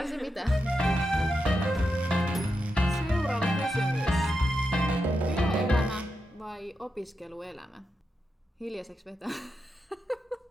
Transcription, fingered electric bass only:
0.47 1.00 C2 medium
1.13 1.39 D#2 medium
1.46 1.72 G2 medium
1.79 2.31 F2 medium
2.44 2.70 G#2 medium
2.77 3.03 C2 medium
3.09 3.62 G#2 loud
3.74 4.01 C3 medium
4.08 4.34 D#2 medium
4.41 4.93 C2 medium
5.05 5.31 D#2 medium
5.38 5.64 G2 medium
5.71 5.86 C2 medium

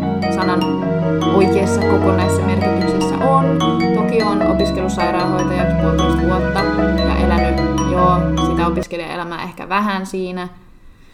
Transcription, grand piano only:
0.03 0.29 F#5 medium
0.23 0.48 D#5 medium
0.42 0.68 A#4 medium
0.83 1.08 E5 medium
1.03 1.28 C#5 medium
1.22 1.48 F#5 medium
1.62 1.88 D#5 medium
1.82 2.07 G#4 medium
2.02 2.27 E5 medium
2.42 2.67 F#5 medium
2.62 2.87 D#5 loud
2.81 3.07 A#4 medium
3.21 3.47 E5 medium
3.41 3.67 C#5 medium
3.61 3.86 F#5 medium
4.01 4.26 D#5 medium
4.21 4.46 G#4 medium
4.41 4.66 E5 loud
4.80 5.06 F#5 medium
5.00 5.25 D#5 loud
5.20 5.45 B4 medium
5.59 5.85 E5 loud
5.79 6.05 C#5 medium
5.99 6.25 F#5 medium
6.39 6.65 D#5 medium
6.59 6.84 G#4 medium
6.79 7.04 E5 loud
7.19 7.44 F#5 medium
7.38 7.64 D#5 medium
7.58 7.84 B4 medium
7.98 8.23 E5 medium
8.17 8.43 C#5 medium
8.38 8.63 F#5 medium
8.77 8.83 D#5 medium

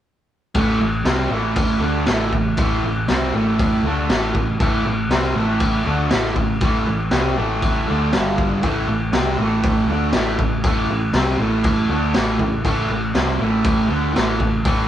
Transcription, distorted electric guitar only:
0.55 0.79 A2 loud
0.55 0.79 E3 loud
0.55 0.81 A3 medium
0.80 1.01 A2 medium
0.80 1.01 E3 medium
1.05 1.30 C3 medium
1.05 1.31 G3 medium
1.05 1.32 C4 loud
1.31 1.81 A2 medium
1.31 1.82 E3 medium
1.31 1.81 A3 loud
1.81 2.06 D3 loud
1.81 2.07 A3 medium
1.81 2.08 D4 loud
2.07 2.31 A2 medium
2.07 2.31 E3 loud
2.07 2.33 A3 loud
2.33 2.53 A2 medium
2.33 2.53 E3 medium
2.58 2.83 A2 loud
2.58 2.84 E3 loud
2.58 2.84 A3 loud
2.86 3.05 A2 medium
2.86 3.05 E3 medium
3.09 3.34 C3 medium
3.09 3.34 G3 medium
3.09 3.35 C4 loud
3.34 3.84 A2 medium
3.34 3.85 E3 loud
3.34 3.85 A3 loud
3.85 4.10 D3 medium
3.85 4.10 A3 loud
3.85 4.10 D4 loud
4.10 4.35 A2 medium
4.10 4.35 E3 loud
4.10 4.35 A3 medium
4.37 4.56 A2 medium
4.37 4.56 E3 medium
4.60 4.85 A2 loud
4.60 4.86 E3 loud
4.60 4.86 A3 loud
4.86 5.06 A2 medium
4.86 5.07 E3 medium
5.11 5.35 C3 loud
5.11 5.36 G3 medium
5.11 5.36 C4 loud
5.36 5.85 A2 loud
5.36 5.86 E3 loud
5.36 5.86 A3 loud
5.86 6.09 D3 medium
5.86 6.11 A3 loud
5.86 6.11 D4 loud
6.10 6.35 A2 medium
6.10 6.35 E3 loud
6.10 6.36 A3 loud
6.36 6.57 A2 medium
6.36 6.57 E3 medium
6.61 6.86 A2 loud
6.61 6.86 E3 loud
6.61 6.87 A3 loud
6.87 7.07 A2 medium
6.87 7.07 E3 medium
7.11 7.35 C3 medium
7.11 7.37 G3 medium
7.11 7.37 C4 medium
7.36 7.86 A2 medium
7.36 7.87 E3 medium
7.36 7.87 A3 loud
7.87 8.12 D3 loud
7.87 8.13 A3 loud
7.87 8.13 D4 loud
8.11 8.62 G2 medium
8.11 8.62 D3 medium
8.11 8.63 G3 loud
8.62 8.87 A2 medium
8.62 8.87 E3 loud
8.62 8.88 A3 loud
8.89 9.09 A2 medium
8.89 9.09 E3 medium
9.12 9.37 C3 medium
9.12 9.38 G3 loud
9.12 9.38 C4 medium
9.39 9.88 A2 medium
9.39 9.89 E3 medium
9.39 9.89 A3 medium
9.89 10.13 D3 medium
9.89 10.14 A3 medium
9.89 10.14 D4 loud
10.14 10.38 A2 loud
10.14 10.38 E3 loud
10.14 10.39 A3 medium
10.40 10.60 A2 medium
10.40 10.60 E3 medium
10.65 10.89 A2 loud
10.65 10.89 E3 medium
10.65 10.90 A3 loud
10.91 11.10 A2 medium
10.91 11.10 E3 medium
11.15 11.39 C3 medium
11.15 11.39 G3 medium
11.15 11.40 C4 loud
11.39 11.89 A2 medium
11.39 11.89 E3 medium
11.39 11.89 A3 loud
11.90 12.14 D3 medium
11.90 12.14 A3 loud
11.90 12.15 D4 loud
12.14 12.38 A2 medium
12.14 12.39 E3 loud
12.14 12.40 A3 loud
12.40 12.60 A2 medium
12.40 12.60 E3 medium
12.64 12.89 A2 loud
12.64 12.89 E3 loud
12.64 12.90 A3 loud
12.91 13.11 A2 medium
12.91 13.11 E3 medium
13.14 13.39 C3 medium
13.14 13.39 G3 medium
13.14 13.40 C4 loud
13.40 13.88 A2 loud
13.40 13.89 E3 medium
13.40 13.88 A3 medium
13.89 14.12 D3 medium
13.89 14.14 A3 loud
13.89 14.15 D4 loud
14.13 14.38 A2 medium
14.13 14.38 E3 loud
14.13 14.40 A3 loud
14.39 14.60 A2 medium
14.39 14.60 E3 medium
14.65 14.87 A2 medium
14.65 14.87 E3 loud
14.65 14.87 A3 loud

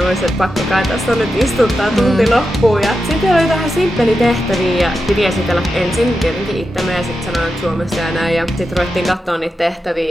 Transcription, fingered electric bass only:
0.00 0.26 C1 loud
0.28 0.55 C1 medium
0.57 0.83 D1 loud
0.85 1.38 C1 loud
1.41 1.68 D#1 medium
1.70 1.96 C1 loud
1.98 2.25 C1 medium
2.26 2.52 G1 loud
2.54 2.81 C1 medium
2.84 3.09 A#1 loud
3.11 3.92 G#1 loud
3.97 4.49 D#1 loud
4.53 4.79 C1 loud
4.80 5.07 F1 medium
5.09 5.61 C1 loud
5.65 6.18 D#1 medium
6.21 6.48 C1 medium
6.51 6.77 C1 medium
6.79 7.31 D#1 loud
7.35 7.61 C1 loud
7.64 7.90 C1 medium
7.93 8.19 G1 medium
8.21 8.47 C1 medium
8.49 8.75 C1 medium
8.77 9.03 F1 loud
9.06 9.13 C1 medium

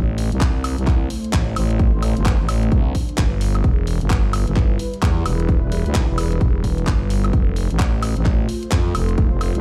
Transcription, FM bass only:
0.00 0.30 A1 loud
0.32 0.76 C2 loud
0.78 1.09 C2 loud
1.33 1.55 A1 loud
1.56 1.91 A1 loud
1.94 2.14 A1 loud
2.17 2.38 G1 loud
2.40 2.70 A1 loud
2.72 2.93 C2 loud
3.18 3.63 G1 loud
3.64 3.99 E1 loud
4.01 4.45 G1 loud
4.47 4.78 G1 loud
5.03 5.24 E2 loud
5.26 5.61 E1 loud
5.63 5.84 E1 medium
5.86 6.07 D2 loud
6.09 6.40 E1 loud
6.41 6.86 E1 loud
6.87 7.32 G1 loud
7.33 7.68 F1 loud
7.71 8.15 A1 loud
8.17 8.47 A1 loud
8.72 8.93 F2 loud
8.95 9.30 F1 loud
9.32 9.53 F1 loud
9.55 9.61 C2 loud

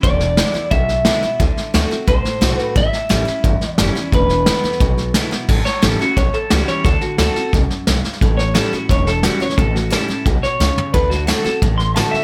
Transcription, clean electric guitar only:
0.03 0.67 D5 loud
0.71 2.04 E5 loud
2.08 2.57 C5 medium
2.57 2.77 B4 medium
2.77 3.71 E5 loud
3.71 4.14 D5 loud
4.14 5.29 B4 medium
5.65 5.82 C#5 loud
5.83 5.99 A4 medium
6.01 6.17 F#4 medium
6.17 6.33 C#5 loud
6.34 6.50 A4 medium
6.50 6.67 F#4 medium
6.68 6.85 C#5 loud
6.85 7.02 A4 medium
7.02 7.18 F#4 loud
7.18 7.52 A4 loud
8.37 8.54 C#5 loud
8.54 8.73 A4 medium
8.73 8.89 F#4 medium
8.91 9.06 C#5 medium
9.07 9.23 A4 medium
9.25 9.41 F#4 loud
9.42 9.58 C#5 loud
9.58 9.75 A4 loud
9.75 9.93 F#4 loud
9.93 10.25 A4 medium
10.43 10.92 C#5 loud
10.94 11.10 B4 loud
11.10 11.27 F#4 loud
11.27 11.43 A4 medium
11.44 11.61 A4 medium
11.78 11.95 C6 loud
11.96 12.12 A5 loud
12.11 12.23 E5 loud

